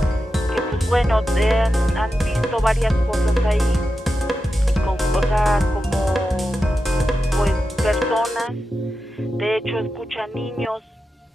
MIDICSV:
0, 0, Header, 1, 5, 480
1, 0, Start_track
1, 0, Key_signature, -5, "minor"
1, 0, Tempo, 465116
1, 1073, Time_signature, 4, 2, 24, 8
1, 10994, End_track
2, 0, Start_track
2, 0, Title_t, "Vibraphone"
2, 0, Program_c, 0, 11
2, 112, Note_on_c, 0, 73, 87
2, 297, Note_off_c, 0, 73, 0
2, 354, Note_on_c, 0, 69, 89
2, 704, Note_off_c, 0, 69, 0
2, 835, Note_on_c, 0, 69, 86
2, 1018, Note_off_c, 0, 69, 0
2, 1074, Note_on_c, 0, 73, 97
2, 1320, Note_off_c, 0, 73, 0
2, 1466, Note_on_c, 0, 73, 94
2, 1710, Note_off_c, 0, 73, 0
2, 2186, Note_on_c, 0, 75, 92
2, 2489, Note_off_c, 0, 75, 0
2, 2995, Note_on_c, 0, 73, 89
2, 3178, Note_off_c, 0, 73, 0
2, 3233, Note_on_c, 0, 73, 91
2, 3480, Note_off_c, 0, 73, 0
2, 3626, Note_on_c, 0, 73, 93
2, 3870, Note_off_c, 0, 73, 0
2, 3954, Note_on_c, 0, 73, 86
2, 4138, Note_off_c, 0, 73, 0
2, 4194, Note_on_c, 0, 73, 98
2, 4544, Note_off_c, 0, 73, 0
2, 4675, Note_on_c, 0, 73, 88
2, 4858, Note_off_c, 0, 73, 0
2, 4913, Note_on_c, 0, 75, 105
2, 5160, Note_off_c, 0, 75, 0
2, 5307, Note_on_c, 0, 75, 96
2, 5550, Note_off_c, 0, 75, 0
2, 6027, Note_on_c, 0, 77, 90
2, 6330, Note_off_c, 0, 77, 0
2, 6835, Note_on_c, 0, 75, 91
2, 7018, Note_off_c, 0, 75, 0
2, 7074, Note_on_c, 0, 75, 90
2, 7321, Note_off_c, 0, 75, 0
2, 7467, Note_on_c, 0, 75, 100
2, 7710, Note_off_c, 0, 75, 0
2, 7794, Note_on_c, 0, 73, 87
2, 7978, Note_off_c, 0, 73, 0
2, 8034, Note_on_c, 0, 72, 94
2, 8384, Note_off_c, 0, 72, 0
2, 8513, Note_on_c, 0, 70, 88
2, 8697, Note_off_c, 0, 70, 0
2, 10994, End_track
3, 0, Start_track
3, 0, Title_t, "Synth stab"
3, 0, Program_c, 1, 62
3, 25, Note_on_c, 1, 63, 90
3, 25, Note_on_c, 1, 66, 84
3, 25, Note_on_c, 1, 69, 85
3, 25, Note_on_c, 1, 72, 104
3, 159, Note_off_c, 1, 63, 0
3, 159, Note_off_c, 1, 66, 0
3, 159, Note_off_c, 1, 69, 0
3, 159, Note_off_c, 1, 72, 0
3, 353, Note_on_c, 1, 63, 81
3, 353, Note_on_c, 1, 66, 77
3, 353, Note_on_c, 1, 69, 78
3, 353, Note_on_c, 1, 72, 91
3, 477, Note_off_c, 1, 63, 0
3, 477, Note_off_c, 1, 66, 0
3, 477, Note_off_c, 1, 69, 0
3, 477, Note_off_c, 1, 72, 0
3, 505, Note_on_c, 1, 63, 95
3, 505, Note_on_c, 1, 66, 89
3, 505, Note_on_c, 1, 69, 91
3, 505, Note_on_c, 1, 72, 107
3, 572, Note_off_c, 1, 63, 0
3, 572, Note_off_c, 1, 66, 0
3, 572, Note_off_c, 1, 69, 0
3, 572, Note_off_c, 1, 72, 0
3, 594, Note_on_c, 1, 63, 88
3, 594, Note_on_c, 1, 66, 79
3, 594, Note_on_c, 1, 69, 80
3, 594, Note_on_c, 1, 72, 94
3, 717, Note_off_c, 1, 63, 0
3, 717, Note_off_c, 1, 66, 0
3, 717, Note_off_c, 1, 69, 0
3, 717, Note_off_c, 1, 72, 0
3, 1074, Note_on_c, 1, 61, 81
3, 1074, Note_on_c, 1, 65, 73
3, 1074, Note_on_c, 1, 68, 73
3, 1074, Note_on_c, 1, 72, 88
3, 1197, Note_off_c, 1, 61, 0
3, 1197, Note_off_c, 1, 72, 0
3, 1198, Note_off_c, 1, 65, 0
3, 1198, Note_off_c, 1, 68, 0
3, 1314, Note_on_c, 1, 61, 100
3, 1314, Note_on_c, 1, 65, 88
3, 1314, Note_on_c, 1, 68, 92
3, 1314, Note_on_c, 1, 72, 111
3, 1492, Note_off_c, 1, 61, 0
3, 1492, Note_off_c, 1, 65, 0
3, 1492, Note_off_c, 1, 68, 0
3, 1492, Note_off_c, 1, 72, 0
3, 1793, Note_on_c, 1, 72, 103
3, 1794, Note_on_c, 1, 61, 96
3, 1794, Note_on_c, 1, 65, 91
3, 1794, Note_on_c, 1, 68, 88
3, 1917, Note_off_c, 1, 61, 0
3, 1917, Note_off_c, 1, 65, 0
3, 1917, Note_off_c, 1, 68, 0
3, 1917, Note_off_c, 1, 72, 0
3, 1946, Note_on_c, 1, 61, 92
3, 1946, Note_on_c, 1, 65, 85
3, 1946, Note_on_c, 1, 68, 83
3, 1946, Note_on_c, 1, 72, 104
3, 2080, Note_off_c, 1, 61, 0
3, 2080, Note_off_c, 1, 65, 0
3, 2080, Note_off_c, 1, 68, 0
3, 2080, Note_off_c, 1, 72, 0
3, 2274, Note_on_c, 1, 61, 86
3, 2274, Note_on_c, 1, 65, 78
3, 2274, Note_on_c, 1, 68, 75
3, 2274, Note_on_c, 1, 72, 89
3, 2398, Note_off_c, 1, 61, 0
3, 2398, Note_off_c, 1, 65, 0
3, 2398, Note_off_c, 1, 68, 0
3, 2398, Note_off_c, 1, 72, 0
3, 2426, Note_on_c, 1, 61, 87
3, 2426, Note_on_c, 1, 68, 80
3, 2426, Note_on_c, 1, 72, 97
3, 2427, Note_on_c, 1, 65, 83
3, 2498, Note_off_c, 1, 61, 0
3, 2498, Note_off_c, 1, 65, 0
3, 2498, Note_off_c, 1, 68, 0
3, 2498, Note_off_c, 1, 72, 0
3, 2993, Note_on_c, 1, 61, 78
3, 2993, Note_on_c, 1, 65, 74
3, 2993, Note_on_c, 1, 68, 72
3, 2993, Note_on_c, 1, 72, 89
3, 3117, Note_off_c, 1, 61, 0
3, 3117, Note_off_c, 1, 65, 0
3, 3117, Note_off_c, 1, 68, 0
3, 3117, Note_off_c, 1, 72, 0
3, 3233, Note_on_c, 1, 61, 97
3, 3233, Note_on_c, 1, 65, 90
3, 3233, Note_on_c, 1, 68, 92
3, 3233, Note_on_c, 1, 72, 103
3, 3412, Note_off_c, 1, 61, 0
3, 3412, Note_off_c, 1, 65, 0
3, 3412, Note_off_c, 1, 68, 0
3, 3412, Note_off_c, 1, 72, 0
3, 3713, Note_on_c, 1, 61, 96
3, 3713, Note_on_c, 1, 65, 90
3, 3713, Note_on_c, 1, 68, 88
3, 3713, Note_on_c, 1, 72, 108
3, 3837, Note_off_c, 1, 61, 0
3, 3837, Note_off_c, 1, 65, 0
3, 3837, Note_off_c, 1, 68, 0
3, 3837, Note_off_c, 1, 72, 0
3, 3865, Note_on_c, 1, 61, 93
3, 3865, Note_on_c, 1, 65, 86
3, 3865, Note_on_c, 1, 68, 85
3, 3865, Note_on_c, 1, 72, 100
3, 3999, Note_off_c, 1, 65, 0
3, 3999, Note_off_c, 1, 68, 0
3, 3999, Note_off_c, 1, 72, 0
3, 4000, Note_off_c, 1, 61, 0
3, 4193, Note_on_c, 1, 61, 85
3, 4193, Note_on_c, 1, 65, 75
3, 4193, Note_on_c, 1, 68, 78
3, 4193, Note_on_c, 1, 72, 97
3, 4317, Note_off_c, 1, 61, 0
3, 4317, Note_off_c, 1, 65, 0
3, 4317, Note_off_c, 1, 68, 0
3, 4317, Note_off_c, 1, 72, 0
3, 4345, Note_on_c, 1, 61, 93
3, 4345, Note_on_c, 1, 65, 79
3, 4345, Note_on_c, 1, 68, 81
3, 4345, Note_on_c, 1, 72, 98
3, 4417, Note_off_c, 1, 61, 0
3, 4417, Note_off_c, 1, 65, 0
3, 4417, Note_off_c, 1, 68, 0
3, 4417, Note_off_c, 1, 72, 0
3, 4913, Note_on_c, 1, 63, 76
3, 4913, Note_on_c, 1, 66, 74
3, 4913, Note_on_c, 1, 69, 74
3, 4914, Note_on_c, 1, 72, 91
3, 5037, Note_off_c, 1, 63, 0
3, 5037, Note_off_c, 1, 66, 0
3, 5037, Note_off_c, 1, 69, 0
3, 5037, Note_off_c, 1, 72, 0
3, 5154, Note_on_c, 1, 63, 101
3, 5154, Note_on_c, 1, 66, 89
3, 5154, Note_on_c, 1, 69, 87
3, 5154, Note_on_c, 1, 72, 111
3, 5332, Note_off_c, 1, 66, 0
3, 5332, Note_off_c, 1, 69, 0
3, 5332, Note_off_c, 1, 72, 0
3, 5333, Note_off_c, 1, 63, 0
3, 5634, Note_on_c, 1, 63, 97
3, 5634, Note_on_c, 1, 66, 92
3, 5634, Note_on_c, 1, 69, 90
3, 5634, Note_on_c, 1, 72, 107
3, 5757, Note_off_c, 1, 63, 0
3, 5757, Note_off_c, 1, 69, 0
3, 5758, Note_off_c, 1, 66, 0
3, 5758, Note_off_c, 1, 72, 0
3, 5786, Note_on_c, 1, 63, 92
3, 5786, Note_on_c, 1, 66, 86
3, 5786, Note_on_c, 1, 69, 89
3, 5786, Note_on_c, 1, 72, 104
3, 5920, Note_off_c, 1, 63, 0
3, 5920, Note_off_c, 1, 66, 0
3, 5920, Note_off_c, 1, 69, 0
3, 5920, Note_off_c, 1, 72, 0
3, 6114, Note_on_c, 1, 63, 86
3, 6114, Note_on_c, 1, 66, 80
3, 6114, Note_on_c, 1, 69, 77
3, 6114, Note_on_c, 1, 72, 96
3, 6237, Note_off_c, 1, 72, 0
3, 6238, Note_off_c, 1, 63, 0
3, 6238, Note_off_c, 1, 66, 0
3, 6238, Note_off_c, 1, 69, 0
3, 6266, Note_on_c, 1, 63, 86
3, 6266, Note_on_c, 1, 66, 85
3, 6266, Note_on_c, 1, 69, 83
3, 6266, Note_on_c, 1, 72, 101
3, 6338, Note_off_c, 1, 63, 0
3, 6338, Note_off_c, 1, 66, 0
3, 6338, Note_off_c, 1, 69, 0
3, 6338, Note_off_c, 1, 72, 0
3, 6834, Note_on_c, 1, 66, 73
3, 6834, Note_on_c, 1, 69, 76
3, 6834, Note_on_c, 1, 72, 84
3, 6835, Note_on_c, 1, 63, 79
3, 6958, Note_off_c, 1, 63, 0
3, 6958, Note_off_c, 1, 66, 0
3, 6958, Note_off_c, 1, 69, 0
3, 6958, Note_off_c, 1, 72, 0
3, 7074, Note_on_c, 1, 63, 99
3, 7074, Note_on_c, 1, 66, 90
3, 7074, Note_on_c, 1, 69, 88
3, 7074, Note_on_c, 1, 72, 110
3, 7252, Note_off_c, 1, 63, 0
3, 7252, Note_off_c, 1, 72, 0
3, 7253, Note_off_c, 1, 66, 0
3, 7253, Note_off_c, 1, 69, 0
3, 7554, Note_on_c, 1, 63, 97
3, 7554, Note_on_c, 1, 66, 88
3, 7554, Note_on_c, 1, 69, 91
3, 7554, Note_on_c, 1, 72, 107
3, 7677, Note_off_c, 1, 63, 0
3, 7677, Note_off_c, 1, 69, 0
3, 7677, Note_off_c, 1, 72, 0
3, 7678, Note_off_c, 1, 66, 0
3, 7706, Note_on_c, 1, 63, 96
3, 7706, Note_on_c, 1, 66, 83
3, 7706, Note_on_c, 1, 69, 86
3, 7706, Note_on_c, 1, 72, 101
3, 7840, Note_off_c, 1, 63, 0
3, 7840, Note_off_c, 1, 66, 0
3, 7840, Note_off_c, 1, 69, 0
3, 7840, Note_off_c, 1, 72, 0
3, 8033, Note_on_c, 1, 63, 85
3, 8033, Note_on_c, 1, 66, 76
3, 8034, Note_on_c, 1, 69, 76
3, 8034, Note_on_c, 1, 72, 94
3, 8157, Note_off_c, 1, 63, 0
3, 8157, Note_off_c, 1, 66, 0
3, 8157, Note_off_c, 1, 69, 0
3, 8157, Note_off_c, 1, 72, 0
3, 8185, Note_on_c, 1, 66, 93
3, 8185, Note_on_c, 1, 72, 113
3, 8186, Note_on_c, 1, 63, 101
3, 8186, Note_on_c, 1, 69, 96
3, 8252, Note_off_c, 1, 63, 0
3, 8252, Note_off_c, 1, 66, 0
3, 8252, Note_off_c, 1, 72, 0
3, 8253, Note_off_c, 1, 69, 0
3, 8274, Note_on_c, 1, 63, 89
3, 8274, Note_on_c, 1, 66, 80
3, 8274, Note_on_c, 1, 69, 83
3, 8274, Note_on_c, 1, 72, 100
3, 8397, Note_off_c, 1, 63, 0
3, 8397, Note_off_c, 1, 66, 0
3, 8397, Note_off_c, 1, 69, 0
3, 8397, Note_off_c, 1, 72, 0
3, 8753, Note_on_c, 1, 65, 72
3, 8753, Note_on_c, 1, 72, 86
3, 8754, Note_on_c, 1, 46, 78
3, 8754, Note_on_c, 1, 61, 69
3, 8754, Note_on_c, 1, 68, 71
3, 8877, Note_off_c, 1, 46, 0
3, 8877, Note_off_c, 1, 65, 0
3, 8877, Note_off_c, 1, 68, 0
3, 8877, Note_off_c, 1, 72, 0
3, 8878, Note_off_c, 1, 61, 0
3, 8994, Note_on_c, 1, 46, 94
3, 8994, Note_on_c, 1, 61, 89
3, 8994, Note_on_c, 1, 65, 85
3, 8994, Note_on_c, 1, 68, 89
3, 8994, Note_on_c, 1, 72, 108
3, 9172, Note_off_c, 1, 46, 0
3, 9173, Note_off_c, 1, 61, 0
3, 9173, Note_off_c, 1, 65, 0
3, 9173, Note_off_c, 1, 68, 0
3, 9173, Note_off_c, 1, 72, 0
3, 9473, Note_on_c, 1, 65, 88
3, 9473, Note_on_c, 1, 68, 85
3, 9473, Note_on_c, 1, 72, 106
3, 9474, Note_on_c, 1, 46, 95
3, 9474, Note_on_c, 1, 61, 88
3, 9597, Note_off_c, 1, 46, 0
3, 9597, Note_off_c, 1, 65, 0
3, 9597, Note_off_c, 1, 68, 0
3, 9597, Note_off_c, 1, 72, 0
3, 9598, Note_off_c, 1, 61, 0
3, 9626, Note_on_c, 1, 46, 86
3, 9626, Note_on_c, 1, 61, 83
3, 9626, Note_on_c, 1, 65, 83
3, 9626, Note_on_c, 1, 68, 82
3, 9626, Note_on_c, 1, 72, 98
3, 9760, Note_off_c, 1, 46, 0
3, 9760, Note_off_c, 1, 61, 0
3, 9760, Note_off_c, 1, 65, 0
3, 9760, Note_off_c, 1, 68, 0
3, 9760, Note_off_c, 1, 72, 0
3, 9954, Note_on_c, 1, 46, 82
3, 9954, Note_on_c, 1, 61, 75
3, 9954, Note_on_c, 1, 65, 75
3, 9954, Note_on_c, 1, 68, 74
3, 9954, Note_on_c, 1, 72, 93
3, 10077, Note_off_c, 1, 46, 0
3, 10077, Note_off_c, 1, 61, 0
3, 10077, Note_off_c, 1, 65, 0
3, 10077, Note_off_c, 1, 72, 0
3, 10078, Note_off_c, 1, 68, 0
3, 10105, Note_on_c, 1, 61, 79
3, 10105, Note_on_c, 1, 72, 98
3, 10106, Note_on_c, 1, 46, 83
3, 10106, Note_on_c, 1, 65, 78
3, 10106, Note_on_c, 1, 68, 81
3, 10177, Note_off_c, 1, 46, 0
3, 10177, Note_off_c, 1, 61, 0
3, 10177, Note_off_c, 1, 65, 0
3, 10177, Note_off_c, 1, 68, 0
3, 10177, Note_off_c, 1, 72, 0
3, 10674, Note_on_c, 1, 46, 78
3, 10674, Note_on_c, 1, 61, 70
3, 10674, Note_on_c, 1, 65, 70
3, 10674, Note_on_c, 1, 68, 72
3, 10674, Note_on_c, 1, 72, 89
3, 10798, Note_off_c, 1, 46, 0
3, 10798, Note_off_c, 1, 61, 0
3, 10798, Note_off_c, 1, 65, 0
3, 10798, Note_off_c, 1, 68, 0
3, 10798, Note_off_c, 1, 72, 0
3, 10914, Note_on_c, 1, 46, 99
3, 10914, Note_on_c, 1, 61, 91
3, 10914, Note_on_c, 1, 65, 87
3, 10914, Note_on_c, 1, 68, 84
3, 10914, Note_on_c, 1, 72, 107
3, 10994, Note_off_c, 1, 46, 0
3, 10994, Note_off_c, 1, 61, 0
3, 10994, Note_off_c, 1, 65, 0
3, 10994, Note_off_c, 1, 68, 0
3, 10994, Note_off_c, 1, 72, 0
3, 10994, End_track
4, 0, Start_track
4, 0, Title_t, "Sub bass"
4, 0, Program_c, 2, 38
4, 746, Note_on_c, 2, 41, 93
4, 814, Note_off_c, 2, 41, 0
4, 834, Note_on_c, 2, 41, 99
4, 987, Note_on_c, 2, 27, 84
4, 1002, Note_off_c, 2, 41, 0
4, 1055, Note_off_c, 2, 27, 0
4, 1074, Note_on_c, 2, 34, 102
4, 1192, Note_off_c, 2, 34, 0
4, 1315, Note_on_c, 2, 34, 94
4, 2003, Note_off_c, 2, 34, 0
4, 2187, Note_on_c, 2, 29, 101
4, 2359, Note_off_c, 2, 29, 0
4, 2428, Note_on_c, 2, 46, 85
4, 2495, Note_off_c, 2, 46, 0
4, 2668, Note_on_c, 2, 29, 103
4, 2963, Note_off_c, 2, 29, 0
4, 2995, Note_on_c, 2, 34, 102
4, 3113, Note_off_c, 2, 34, 0
4, 3235, Note_on_c, 2, 34, 92
4, 3923, Note_off_c, 2, 34, 0
4, 4674, Note_on_c, 2, 32, 100
4, 4875, Note_off_c, 2, 32, 0
4, 4914, Note_on_c, 2, 29, 101
4, 5032, Note_off_c, 2, 29, 0
4, 5155, Note_on_c, 2, 29, 92
4, 5843, Note_off_c, 2, 29, 0
4, 6026, Note_on_c, 2, 36, 97
4, 6199, Note_off_c, 2, 36, 0
4, 6266, Note_on_c, 2, 41, 84
4, 6335, Note_off_c, 2, 41, 0
4, 6507, Note_on_c, 2, 36, 100
4, 6803, Note_off_c, 2, 36, 0
4, 6835, Note_on_c, 2, 29, 107
4, 6953, Note_off_c, 2, 29, 0
4, 7075, Note_on_c, 2, 29, 94
4, 7763, Note_off_c, 2, 29, 0
4, 10994, End_track
5, 0, Start_track
5, 0, Title_t, "Drums"
5, 26, Note_on_c, 9, 36, 109
5, 129, Note_off_c, 9, 36, 0
5, 353, Note_on_c, 9, 36, 111
5, 353, Note_on_c, 9, 46, 102
5, 457, Note_off_c, 9, 36, 0
5, 457, Note_off_c, 9, 46, 0
5, 593, Note_on_c, 9, 37, 117
5, 696, Note_off_c, 9, 37, 0
5, 746, Note_on_c, 9, 36, 63
5, 833, Note_on_c, 9, 46, 105
5, 849, Note_off_c, 9, 36, 0
5, 937, Note_off_c, 9, 46, 0
5, 1074, Note_on_c, 9, 36, 116
5, 1177, Note_off_c, 9, 36, 0
5, 1314, Note_on_c, 9, 46, 99
5, 1417, Note_off_c, 9, 46, 0
5, 1466, Note_on_c, 9, 37, 48
5, 1466, Note_on_c, 9, 42, 66
5, 1554, Note_off_c, 9, 37, 0
5, 1554, Note_on_c, 9, 37, 116
5, 1569, Note_off_c, 9, 42, 0
5, 1657, Note_off_c, 9, 37, 0
5, 1706, Note_on_c, 9, 42, 51
5, 1794, Note_on_c, 9, 46, 98
5, 1809, Note_off_c, 9, 42, 0
5, 1897, Note_off_c, 9, 46, 0
5, 1946, Note_on_c, 9, 36, 102
5, 1946, Note_on_c, 9, 42, 63
5, 2049, Note_off_c, 9, 36, 0
5, 2049, Note_off_c, 9, 42, 0
5, 2186, Note_on_c, 9, 42, 53
5, 2274, Note_on_c, 9, 36, 106
5, 2274, Note_on_c, 9, 37, 65
5, 2274, Note_on_c, 9, 46, 104
5, 2289, Note_off_c, 9, 42, 0
5, 2377, Note_off_c, 9, 36, 0
5, 2377, Note_off_c, 9, 37, 0
5, 2377, Note_off_c, 9, 46, 0
5, 2426, Note_on_c, 9, 42, 68
5, 2513, Note_on_c, 9, 37, 116
5, 2529, Note_off_c, 9, 42, 0
5, 2616, Note_off_c, 9, 37, 0
5, 2666, Note_on_c, 9, 42, 39
5, 2753, Note_on_c, 9, 46, 100
5, 2769, Note_off_c, 9, 42, 0
5, 2856, Note_off_c, 9, 46, 0
5, 2905, Note_on_c, 9, 37, 48
5, 2905, Note_on_c, 9, 42, 65
5, 2994, Note_on_c, 9, 36, 112
5, 3008, Note_off_c, 9, 37, 0
5, 3008, Note_off_c, 9, 42, 0
5, 3097, Note_off_c, 9, 36, 0
5, 3233, Note_on_c, 9, 46, 105
5, 3336, Note_off_c, 9, 46, 0
5, 3385, Note_on_c, 9, 37, 48
5, 3385, Note_on_c, 9, 42, 65
5, 3473, Note_off_c, 9, 37, 0
5, 3473, Note_on_c, 9, 37, 113
5, 3488, Note_off_c, 9, 42, 0
5, 3576, Note_off_c, 9, 37, 0
5, 3625, Note_on_c, 9, 42, 56
5, 3713, Note_on_c, 9, 46, 105
5, 3728, Note_off_c, 9, 42, 0
5, 3816, Note_off_c, 9, 46, 0
5, 3865, Note_on_c, 9, 42, 68
5, 3866, Note_on_c, 9, 36, 98
5, 3969, Note_off_c, 9, 36, 0
5, 3969, Note_off_c, 9, 42, 0
5, 4105, Note_on_c, 9, 42, 55
5, 4193, Note_on_c, 9, 37, 65
5, 4193, Note_on_c, 9, 46, 102
5, 4194, Note_on_c, 9, 36, 102
5, 4208, Note_off_c, 9, 42, 0
5, 4296, Note_off_c, 9, 37, 0
5, 4296, Note_off_c, 9, 46, 0
5, 4297, Note_off_c, 9, 36, 0
5, 4345, Note_on_c, 9, 42, 69
5, 4433, Note_on_c, 9, 37, 114
5, 4448, Note_off_c, 9, 42, 0
5, 4536, Note_off_c, 9, 37, 0
5, 4585, Note_on_c, 9, 42, 39
5, 4586, Note_on_c, 9, 36, 61
5, 4673, Note_on_c, 9, 46, 105
5, 4688, Note_off_c, 9, 42, 0
5, 4689, Note_off_c, 9, 36, 0
5, 4776, Note_off_c, 9, 46, 0
5, 4825, Note_on_c, 9, 37, 49
5, 4825, Note_on_c, 9, 42, 67
5, 4914, Note_on_c, 9, 36, 112
5, 4929, Note_off_c, 9, 37, 0
5, 4929, Note_off_c, 9, 42, 0
5, 5017, Note_off_c, 9, 36, 0
5, 5153, Note_on_c, 9, 46, 110
5, 5256, Note_off_c, 9, 46, 0
5, 5305, Note_on_c, 9, 37, 49
5, 5305, Note_on_c, 9, 42, 67
5, 5393, Note_off_c, 9, 37, 0
5, 5393, Note_on_c, 9, 37, 114
5, 5409, Note_off_c, 9, 42, 0
5, 5496, Note_off_c, 9, 37, 0
5, 5546, Note_on_c, 9, 42, 55
5, 5633, Note_on_c, 9, 46, 107
5, 5649, Note_off_c, 9, 42, 0
5, 5736, Note_off_c, 9, 46, 0
5, 5786, Note_on_c, 9, 36, 99
5, 5786, Note_on_c, 9, 42, 68
5, 5889, Note_off_c, 9, 36, 0
5, 5889, Note_off_c, 9, 42, 0
5, 6026, Note_on_c, 9, 42, 59
5, 6114, Note_on_c, 9, 36, 99
5, 6114, Note_on_c, 9, 37, 67
5, 6114, Note_on_c, 9, 46, 112
5, 6130, Note_off_c, 9, 42, 0
5, 6217, Note_off_c, 9, 36, 0
5, 6217, Note_off_c, 9, 37, 0
5, 6217, Note_off_c, 9, 46, 0
5, 6266, Note_on_c, 9, 42, 71
5, 6354, Note_on_c, 9, 37, 107
5, 6370, Note_off_c, 9, 42, 0
5, 6457, Note_off_c, 9, 37, 0
5, 6506, Note_on_c, 9, 42, 40
5, 6594, Note_on_c, 9, 46, 112
5, 6609, Note_off_c, 9, 42, 0
5, 6697, Note_off_c, 9, 46, 0
5, 6746, Note_on_c, 9, 37, 51
5, 6746, Note_on_c, 9, 42, 68
5, 6834, Note_on_c, 9, 36, 120
5, 6849, Note_off_c, 9, 37, 0
5, 6849, Note_off_c, 9, 42, 0
5, 6937, Note_off_c, 9, 36, 0
5, 6986, Note_on_c, 9, 42, 38
5, 7074, Note_on_c, 9, 46, 114
5, 7089, Note_off_c, 9, 42, 0
5, 7177, Note_off_c, 9, 46, 0
5, 7226, Note_on_c, 9, 36, 59
5, 7226, Note_on_c, 9, 37, 51
5, 7226, Note_on_c, 9, 42, 68
5, 7313, Note_off_c, 9, 37, 0
5, 7313, Note_on_c, 9, 37, 117
5, 7329, Note_off_c, 9, 36, 0
5, 7329, Note_off_c, 9, 42, 0
5, 7417, Note_off_c, 9, 37, 0
5, 7466, Note_on_c, 9, 42, 55
5, 7554, Note_on_c, 9, 46, 109
5, 7569, Note_off_c, 9, 42, 0
5, 7657, Note_off_c, 9, 46, 0
5, 7706, Note_on_c, 9, 36, 99
5, 7706, Note_on_c, 9, 42, 66
5, 7809, Note_off_c, 9, 36, 0
5, 7810, Note_off_c, 9, 42, 0
5, 7946, Note_on_c, 9, 42, 54
5, 8034, Note_on_c, 9, 36, 99
5, 8034, Note_on_c, 9, 37, 70
5, 8034, Note_on_c, 9, 46, 109
5, 8049, Note_off_c, 9, 42, 0
5, 8137, Note_off_c, 9, 36, 0
5, 8137, Note_off_c, 9, 37, 0
5, 8137, Note_off_c, 9, 46, 0
5, 8186, Note_on_c, 9, 42, 69
5, 8273, Note_on_c, 9, 37, 114
5, 8289, Note_off_c, 9, 42, 0
5, 8376, Note_off_c, 9, 37, 0
5, 8425, Note_on_c, 9, 42, 40
5, 8513, Note_on_c, 9, 46, 112
5, 8528, Note_off_c, 9, 42, 0
5, 8616, Note_off_c, 9, 46, 0
5, 8665, Note_on_c, 9, 37, 55
5, 8665, Note_on_c, 9, 42, 67
5, 8768, Note_off_c, 9, 37, 0
5, 8768, Note_off_c, 9, 42, 0
5, 10994, End_track
0, 0, End_of_file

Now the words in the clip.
que, pues bueno, han, visto varias cosas ahí, y o sea, como, pues, personas, de hecho, escuchan niños,